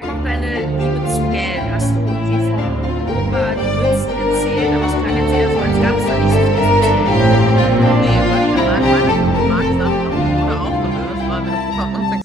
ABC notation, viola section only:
X:1
M:3/4
L:1/8
Q:1/4=118
K:Dm
V:1 name="Viola section"
D2 F,2 A, C | ^C2 A, =C3 | B,2 G,2 D2- | D2 C2 B,2 |
[K:Cmix] C2 D2 C2- | C2 D D C2 | A,2 C2 D2 | E4- E z |]